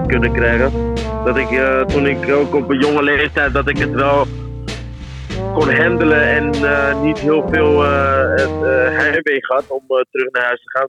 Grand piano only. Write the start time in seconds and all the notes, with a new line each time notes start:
0.00 A#2 D#3
0.07 C4
0.11 G4
1.87 D#3 A3 C4
1.92 F4
3.74 D3 C4 D4
3.79 A4
5.60 A#2 G4
7.41 F3 G#3
7.48 B3 F4